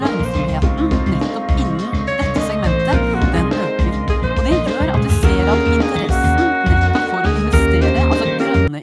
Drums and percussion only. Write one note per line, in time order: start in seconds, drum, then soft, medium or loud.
0.05 snare loud
0.19 closed hi-hat soft
0.34 snare soft
0.34 closed hi-hat medium
0.48 closed hi-hat soft
0.62 kick loud
0.62 closed hi-hat medium
0.78 closed hi-hat soft
0.91 kick medium
0.91 snare soft
0.91 closed hi-hat medium
1.06 closed hi-hat soft
1.21 snare loud
1.49 kick medium
1.49 closed hi-hat medium
1.64 closed hi-hat soft
1.79 closed hi-hat medium
1.93 snare soft
2.07 closed hi-hat medium
2.22 snare soft
2.22 closed hi-hat medium
2.36 snare loud
2.50 closed hi-hat soft
2.64 kick medium
2.64 snare soft
2.64 closed hi-hat medium
2.79 closed hi-hat soft
2.93 kick loud
2.93 closed hi-hat medium
3.22 kick loud
3.22 snare soft
3.22 closed hi-hat medium
3.36 closed hi-hat soft
3.51 snare loud
3.65 closed hi-hat soft
3.79 kick medium
3.79 closed hi-hat medium
3.94 closed hi-hat soft
4.08 kick medium
4.08 closed hi-hat medium
4.23 closed hi-hat soft
4.37 kick medium
4.37 closed hi-hat medium
4.52 snare soft
4.52 closed hi-hat medium
4.67 snare medium
4.94 mid tom medium
5.09 floor tom medium
5.23 kick loud
5.23 crash loud
5.37 closed hi-hat soft
5.51 snare soft
5.51 closed hi-hat medium
5.65 closed hi-hat soft
5.80 snare loud
5.94 closed hi-hat soft
6.09 kick medium
6.09 closed hi-hat medium
6.23 closed hi-hat soft
6.38 closed hi-hat medium
6.66 kick medium
6.66 closed hi-hat medium
6.81 snare soft
6.81 closed hi-hat medium
6.95 snare loud
7.24 snare soft
7.24 open hi-hat medium
7.38 closed hi-hat soft
7.52 kick loud
7.52 closed hi-hat medium
7.67 closed hi-hat soft
7.81 snare soft
7.81 closed hi-hat medium
7.96 closed hi-hat medium
8.11 snare loud
8.25 closed hi-hat soft
8.39 closed hi-hat medium
8.54 closed hi-hat soft